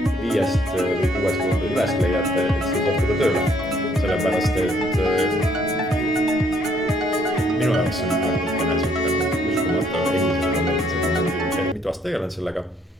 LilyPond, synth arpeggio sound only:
\new Staff \with { instrumentName = "Synth arpeggio sound" } { \time 4/4 \key cis \minor \tempo 4 = 123 cis''16 r16 e''16 gis''16 r16 cis'''16 e'''16 r16 cis''16 e''16 r16 gis''16 cis''16 r16 e''16 gis''16 | r16 cis'''16 e'''16 r16 cis''16 e''16 r16 gis''16 cis''16 r16 e''16 gis''16 r16 cis'''16 e'''16 r16 | dis''16 fis''16 r16 a''16 dis''16 r16 fis''16 a''16 r16 dis'''16 fis'''16 r16 dis''16 fis''16 r16 a''16 | dis''16 r16 fis''16 a''16 r16 dis'''16 fis'''16 r16 dis''16 fis''16 dis''16 fis''16 a''16 dis'''16 dis''16 fis'''16 |
cis''16 r16 e''16 fis''16 r16 a''16 cis'''16 r16 cis''16 e''16 r16 fis''16 cis''16 r16 e''16 fis''16 | r16 a''16 cis'''16 r16 cis''16 e''16 r16 fis''16 cis''16 r16 e''16 fis''16 r16 a''16 cis'''16 r16 | }